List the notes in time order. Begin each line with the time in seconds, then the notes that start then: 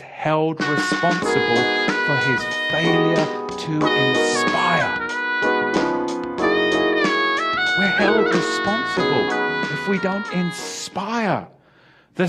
0.60 F#4, snare
0.77 snare
0.92 snare
1.10 snare
1.22 G#1 G#3 B3 D#4 F#4 G#4, kick, closed hi-hat
1.26 A#4
1.54 G#3 B3 D#4 F#4, closed hi-hat
1.58 B4
1.74 muted fingered electric bass stroke
1.88 B4, finger snap, snare, closed hi-hat
2.21 muted fingered electric bass stroke, closed hi-hat
2.38 A#1 D#5, kick
2.51 muted fingered electric bass stroke, closed hi-hat
2.70 D#2, kick
2.84 G#3 B3 D#4 F#4, kick, closed hi-hat
2.88 G4
2.94 G#4
3.16 finger snap, snare, closed hi-hat
3.49 F#1, kick, closed hi-hat
3.80 G#1 G#3 B3 D#4 F#4 G#4, kick, closed hi-hat
3.85 D#5
4.12 G#3 B3 D#4 F#4, closed hi-hat
4.17 A#4
4.33 B1 C#5
4.47 finger snap, snare, closed hi-hat
4.78 F#1 B4, kick, closed hi-hat
4.96 B4, kick
5.09 closed hi-hat
5.42 G#3 B3 D#4 F#4, muted fingered electric bass stroke, kick, closed hi-hat
5.46 B4
5.61 G#1
5.73 C#2 E3 B3 C#4 D#4, finger snap, snare, closed hi-hat
5.77 F3 B4
5.94 A#1
6.08 closed hi-hat
6.24 F1, kick
6.38 F#1 F#3 A#3 D#4 E4, kick, closed hi-hat
6.43 G#4 D#5
6.71 F#3 A#3 D#4 E4, closed hi-hat
6.75 G#4
6.91 C#5, muted fingered electric bass stroke
7.04 finger snap, snare, closed hi-hat
7.37 E5, muted fingered electric bass stroke, closed hi-hat
7.53 G#1 F#5, kick
7.66 muted fingered electric bass stroke, closed hi-hat
7.86 C#2, kick
7.98 F#3 A#3 D#4 E4 G#5, kick, closed hi-hat
8.03 G#4
8.08 A#4 F#5
8.18 E5
8.26 F#5
8.32 F#4, finger snap, snare, closed hi-hat
8.65 A#1, kick, closed hi-hat
8.96 B1 F#3 B3 C#4 D#4 G#4, kick, closed hi-hat
9.27 F#3 B3 C#4 D#4 B4, closed hi-hat
9.32 G#4
9.48 D#2
9.63 finger snap, snare, closed hi-hat
9.94 A#1 A#4, kick, closed hi-hat
10.12 kick
10.25 G#4, closed hi-hat
10.58 F#3 B3 C#4 D#4, muted fingered electric bass stroke, kick, closed hi-hat
10.62 A#4
10.77 B1
10.90 finger snap, snare, closed hi-hat
11.10 E2
11.25 closed hi-hat
11.40 A#1, kick